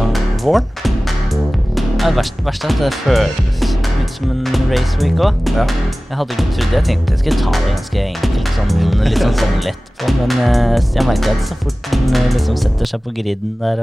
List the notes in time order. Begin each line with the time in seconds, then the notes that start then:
Already playing: D1
0.16 clap
0.39 open hi-hat
0.54 kick
0.77 clap
0.85 D1, kick, snare, open hi-hat
1.08 clap
1.31 D2, open hi-hat
1.54 D1, kick
1.77 snare, open hi-hat
2.00 clap
2.23 open hi-hat
2.39 kick
2.46 reverse cymbal
2.62 clap
2.70 kick, snare, open hi-hat
2.93 clap
3.08 kick
3.16 D2, open hi-hat
3.39 E1, kick
3.62 snare, open hi-hat
3.85 clap
4.08 open hi-hat
4.23 kick
4.46 clap
4.54 E1, kick, snare, open hi-hat
4.77 clap
5.00 E2, open hi-hat
5.23 E1, kick
5.46 snare, open hi-hat
5.69 clap
5.93 open hi-hat
6.31 clap
6.39 E1, kick, snare, open hi-hat
6.62 clap
6.77 kick
6.85 E2, open hi-hat
7.08 E1, kick
7.31 snare, open hi-hat
7.54 clap
7.77 open hi-hat
7.93 kick
8.16 clap
8.23 E1, kick, snare, open hi-hat
8.46 clap
8.69 E2, open hi-hat
8.93 E1, kick
9.16 snare, open hi-hat
9.39 clap
9.62 open hi-hat
10.00 clap
10.08 kick, snare, open hi-hat
10.31 clap
10.47 kick
10.54 D1, open hi-hat
10.77 D1, kick, closed hi-hat
11.00 snare, open hi-hat
11.16 closed hi-hat
11.23 clap
11.39 closed hi-hat
11.46 open hi-hat
11.62 kick
11.69 closed hi-hat
11.85 clap, closed hi-hat
11.93 D1, kick, snare, open hi-hat
12.08 closed hi-hat
12.16 clap
12.31 closed hi-hat
12.39 D2, open hi-hat
12.62 D1, kick, closed hi-hat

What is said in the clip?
våren. Det er verst, verst er at det føles ut som en race week òg. Ja. Jeg hadde ikke trodd Jeg tenkte jeg skulle ta det ganske enkelt, sånn, litt sånn, lett på. Men eh, jeg merker at så fort den eh, liksom setter seg på griden der